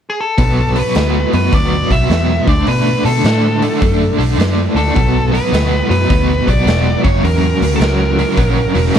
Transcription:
0.10 G#4
0.20 A4
0.38 B1 B2 F#3 B3, kick, open hi-hat
0.75 B2 F#3 B3, open hi-hat
0.79 B4
0.94 D2 B2 F#3 B3, snare, open hi-hat
1.33 F#2 B2 F#3 B3 B4, open hi-hat
1.52 D2 B2 F#3 B3 D5, kick, open hi-hat
1.90 B1 B2 F#3 B3 E5, kick, open hi-hat
2.10 E2 B2 F#3 B3, snare, open hi-hat
2.47 D2 D3 A3 D4 D5, kick, open hi-hat
2.67 B2 D3 A3 D4 B4, open hi-hat
3.04 B2 D3 A3 D4 A4, open hi-hat
3.24 A2 D3 A3 D4, snare, open hi-hat
3.62 D3 A3 D4, open hi-hat
3.81 F#2 D3 A3 D4, kick, open hi-hat
4.18 B1 D3 A3 D4, open hi-hat
4.38 F#2 D3 A3 D4, snare, open hi-hat
4.75 D2 D3 A3 D4 A4, open hi-hat
4.95 B1 B2 F#3 B3, kick, open hi-hat
5.32 B2 F#3 B3 B4, open hi-hat
5.53 D2 B2 F#3 B3, snare, open hi-hat
5.89 F#2 B2 F#3 B3 B4, open hi-hat
6.09 D2 B2 F#3 B3, kick, open hi-hat
6.47 B1 B2 F#3 B3 D5, kick, open hi-hat
6.66 E1 B2 F#3 B3, snare, open hi-hat
7.03 F#1 F#2 C#3 F#3 C#5, kick, open hi-hat
7.23 E2 F#2 C#3 F#3 A#4, open hi-hat
7.61 D2 F#2 C#3 F#3, open hi-hat
7.76 A4 A#4
7.80 C#2 F#2 C#3 F#3, snare, open hi-hat
8.18 F#2 C#3 F#3, open hi-hat
8.37 A#1 F#2 C#3 F#3, kick, open hi-hat
8.75 E1 F#2 C#3 F#3, open hi-hat
8.94 A#1 F#2 C#3 F#3, open hi-hat

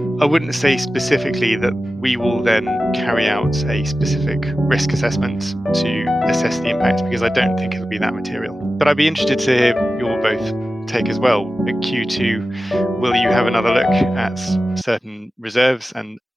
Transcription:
Already playing: B2 D4 F#4 B4
0.04 F#3
0.34 B2
0.65 F#3 F#5
0.97 B2 E5
1.14 D5
1.29 F#3
1.60 G2
2.20 F#3 G3 B3 F#4 B4 D5
2.67 F#5
2.80 F#3 G3 B3 E5
3.10 F#4 A4 D5
3.43 D2
4.00 C#3 D3 F#3
4.57 D3 F#3 C#4
5.13 G2
5.66 E3 G3 B3 B4 D5
6.07 F#5
6.21 E3 G3 B3 B4 E5
6.65 D5
6.80 F#2 B4 D5 F#5
7.24 E5
7.40 F#2 A#4 C#5 F#5
7.99 F#3 A#3 C#4
8.60 G2
9.18 G3 A3 D4 G4 A4 D5
9.61 E5
9.76 G3 A3 D4 D5
10.06 E4 F#4 C#5
10.40 A2
10.99 F#3 A3 C#4
11.59 F#3 A3 C#4
12.16 G2
12.71 F#3 G3 E4 F#4 B4 D5
13.11 F#5
13.25 F#4 B4 D5
13.30 F#3 G3 E4
13.68 E5
13.83 B4 F#5
13.87 F#2 D5
14.48 F#2

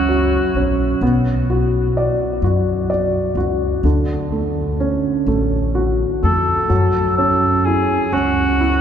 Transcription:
Already playing: C#2 F#3 C#4 F#4
0.09 F#3
0.55 A#1 C#4
1.01 B1 B3
1.50 F#4
1.97 D5
2.42 F#2 F#4
2.90 D5
3.35 C#2 F#4
3.83 D2 D3
4.32 A3
4.80 C#4
5.26 A1 A3
5.75 F#4
6.23 F2 A3 A4
6.69 F#2 F#3
7.17 C#4 A4
7.65 E4 G#4
8.12 C#2 C#4 F#4
8.60 E4

